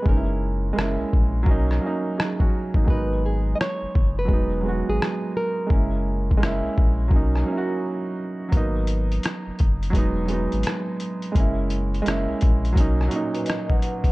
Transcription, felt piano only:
X:1
M:4/4
L:1/16
Q:"Swing 16ths" 1/4=85
K:B
V:1 name="Felt piano"
z12 [DG] [CF]2 [A,D]- | [A,D] z12 z3 | z16 | z16 |
z16 |]
V:2 name="Felt piano"
[G,A,CDE]4 [G,A,CE]4 [F,A,CD]2 [F,A,CD]6 | [F,G,B,D]8 [F,G,B,D]2 [F,G,B,F]6 | [G,A,CE]4 [G,A,CE]4 [F,A,CD]2 [F,A,CEF]6 | [F,A,B,D]8 [F,G,B,D]2 [F,G,B,D]6 |
[G,A,CE]4 [G,A,CE]4 [F,A,CD]2 [A,,F,CD]6 |]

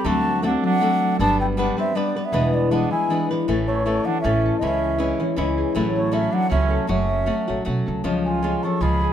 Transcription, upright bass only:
X:1
M:3/4
L:1/8
Q:"Swing" 1/4=158
K:Em
V:1 name="Upright bass" clef=bass
D,,4 z2 | G,,,4 z2 | E,,,4 z2 | [K:A] A,,,4 A,,,2 |
C,,4 C,,2 | A,,,4 C,,2 | F,,,3 A,,, B,,, C,, | C,,4 C,,2 |]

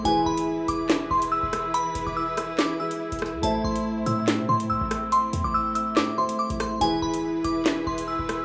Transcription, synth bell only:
X:1
M:4/4
L:1/16
Q:1/4=142
K:Am
V:1 name="Synth bell"
^g2 b4 d'2 z2 c'2 e'4 | b3 d' e'2 e'2 d'2 e'6 | a2 c'4 e'2 z2 c'2 e'4 | c'3 d' e'2 e'2 d'2 c'2 d'2 c'2 |
^g2 b4 d'2 z2 c'2 e'4 |]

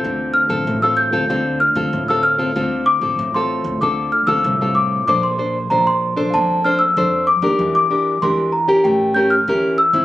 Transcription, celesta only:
X:1
M:4/4
L:1/16
Q:1/4=95
K:Dm
V:1 name="Celesta"
g'2 f'3 e' g'4 f'3 e' f'2- | f'2 d'3 c'3 d'2 f' e'3 d'2 | d' c'3 b c'3 a2 f' e'3 d'2- | d' d'3 c'2 b2 g2 g' f'3 e'2 |]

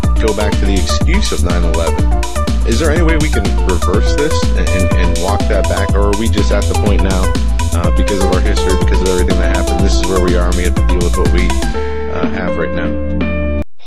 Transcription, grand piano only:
X:1
M:4/4
L:1/8
Q:1/4=123
K:Ddor
V:1 name="Grand piano"
z8 | z8 | B3 d3 e2- | e8 |
c3 A3 E2- | E8 | A3 c3 d2 |]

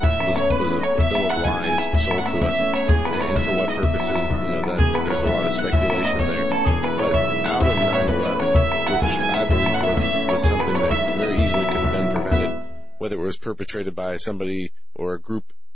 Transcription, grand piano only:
X:1
M:6/8
L:1/8
Q:3/8=127
K:E
V:1 name="Grand piano"
A,, [A,B,C] [A,B,C] E,, [A,B,C] [A,B,C] | E,, [G,B,E] [G,B,E] B,,, [G,B,E] [G,B,E] | A,, [A,B,C] [A,B,C] E,, [A,B,C] [A,B,C] | E,, [G,B,E] [G,B,E] B,,, [G,B,E] [G,B,E] |
E,, [F,B,E] [F,B,E] B,,, [F,B,E] [F,B,E] | [E,,,E,,] [G,B,E] [G,B,E] B,,, [G,B,E] [G,B,E] | [A,,,A,,] [A,B,C] [A,B,C] E,, [A,B,C] [A,B,C] | [E,,,E,,] [G,B,E] [G,B,E] B,,, [G,B,E] [G,B,E] |
[A,,,A,,] [A,B,C] [A,B,C] E,, [A,B,C] [A,B,C] | [E,,,E,,] [G,B,E] [G,B,E] B,,, [G,B,E] [G,B,E] | [A,,,A,,] [A,B,C] [A,B,C] E,, [A,B,C] [A,B,C] | [E,,,E,,] [G,B,E] [G,B,E] B,,, [G,B,E] [G,B,E] |
[E,,,E,,] [F,B,E] [F,B,E] B,,, [F,B,E] [F,B,E] | [E,,B,,G,B,EB] z4 z |]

